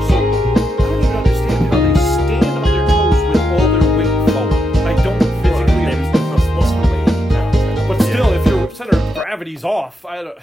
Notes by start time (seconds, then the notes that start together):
0.08 G#1 G#3 C4 D#4 G#4 A#4 G#5, kick, closed hi-hat
0.32 C4 D#4 G4 A#4, closed hi-hat, tambourine
0.45 A#1
0.54 G#3 C4 D#4 G#4 A#4 C5, snare, closed hi-hat, tambourine
0.77 G#1 C4 D#4 G#4 A#4 C5, kick, closed hi-hat, tambourine
1.01 G#3 C4 D#4 A#4, kick, closed hi-hat, tambourine
1.24 A#1 C4 D#4 G4 A#4, kick, closed hi-hat, tambourine
1.47 A#1 G#3 C4 D#4 A#4, snare, tambourine
1.60 high tom
1.71 C2 C4 D#4 F4 G#4 A#4 D#6, mid tom, tambourine
1.84 floor tom
1.95 C#2 C#3 G#3 C#4 D#4 F4 G#4 F6, kick, closed hi-hat, tambourine
2.18 C#2 C#4 D#4 F4 G4 A#4, closed hi-hat, tambourine
2.41 C#3 G#3 C#4 D#4 F4 G#4 C5, snare, closed hi-hat, tambourine
2.64 C#2 C#4 D#4 F4 G#4 C5 G#6, kick, closed hi-hat, tambourine
2.86 D#2 C#3 G#3 C#4 D#4 F4 G#4 G#6, kick, snare, closed hi-hat, tambourine
3.11 C#2 C#4 D#4 F4 G4 A#4, kick, closed hi-hat, tambourine
3.33 D#2 G#3 C#4 D#4 F4 F6, snare, closed hi-hat, tambourine
3.57 G#1 C4 D#4 G#4 A#4 D#6, kick, closed hi-hat, tambourine
3.80 G#1 G#3 C4 D#4 G#4 A#4, kick, closed hi-hat, tambourine
4.04 G#1 C4 D#4 G4 A#4, closed hi-hat, tambourine
4.26 G#2 G#3 C4 D#4 G#4 A#4 C5, snare, closed hi-hat, tambourine
4.49 D#2 C4 D#4 G#4 A#4 C5, kick, closed hi-hat, tambourine
4.73 G#1 G#3 C4 D#4 A#4, kick, snare, closed hi-hat, tambourine
4.97 A#1 C4 D#4 G4 A#4, kick, closed hi-hat, tambourine
5.20 A#1 G#3 C4 D#4 A#4, snare, closed hi-hat, tambourine
5.44 C#2 C4 D#4 F4 G#4 A#4, kick, closed hi-hat
5.67 D#2 D#3 G3 A#3 D#4 F4 G4, kick, closed hi-hat, tambourine
5.90 D#2 A#3 D#4 F4 G4 A#4, closed hi-hat, tambourine
6.13 D#3 G3 A#3 D#4 F4 G4 C5, snare, closed hi-hat, tambourine
6.36 D#2 D#4 F4 G#4 C5, kick, closed hi-hat, tambourine
6.41 A#3
6.60 F2 D#3 G3 A#3 D#4 F4, kick, snare, closed hi-hat, tambourine
6.83 D#2 A#3 D#4 F4 G4 A#4, kick, closed hi-hat, tambourine
7.07 F2 G3 A#3 D#4 F4, snare, closed hi-hat, tambourine
7.30 G#1 C4 D#4 G#4 A#4, kick, closed hi-hat
7.53 G#1 G#3 C4 D#4 G#4 A#4, kick, closed hi-hat, tambourine
7.76 G#1 D#4 G4 A#4, closed hi-hat, tambourine
7.80 C4
8.00 G#2 G#3 C4 D#4 G#4 C5, snare, closed hi-hat, tambourine
8.04 A#4
8.23 D#2 C4 D#4 G#4 A#4 C5, kick, closed hi-hat, tambourine
8.46 G#1 G#3 C4 D#4 G#4 A#4 C5, kick, snare, crash
8.92 G#1 G#3 C4 D#4 A#4, kick, snare, crash
9.16 D#5